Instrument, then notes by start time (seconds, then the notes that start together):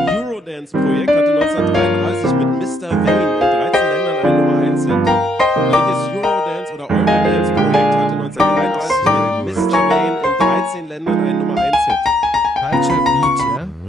grand piano
0.07 D#5
0.74 D#3 G3 C4
1.08 D4 D5
1.41 D#4 D#5
1.57 G2 F3 A#3
1.74 F4 A#4 C#5 F5
2.24 C3 E3 A#3 C4 E4 G4 C5
2.90 F2 D#3 G#3
3.07 D#4 G#4 C5 D#5
3.41 F4 G#4 C5 F5
3.74 G4 C5 D#5 G5
4.23 D3 F3 C4 D4 F4 G#4 D5
4.89 G2 F3 B3
5.07 A#4 F5 G5 A#5
5.39 C5 D#5 G5 C6
5.56 C3 D#3 A#3
5.73 D5 G5 A#5 D6
6.23 A#4 D#5 G5 A#5
6.89 F2 D#3 G#3
7.07 G#4 D#5 F5 G#5
7.24 F4 G#4 C5 F5
7.56 A#2 D3 G#3 G4 G5
7.74 G#4 D5 F5 G#5
8.39 D#3 G3 D4 D5 G5 A#5 D6
8.57 A#4 F5 G5 A#5
8.90 C5 C6
9.06 D#3 G3 D4 D5 G5 A#5 D6
9.56 F#3 A#3 E4
9.73 C#5 G#5 A#5 C#6
9.90 A#4 E5 F#5 A#5
10.24 C5 C6
10.40 F#3 A#3 E4 C#5 G#5 A#5 C#6
11.06 F3 G#3 D#4
11.57 F5
11.73 G#5
11.90 G5
12.06 A#5
12.23 G#5
12.34 A#5
12.45 G#5
12.56 G5
12.72 C#3 B3 F4 A#5
12.90 B5
13.06 A#5
13.23 C#6
13.40 B5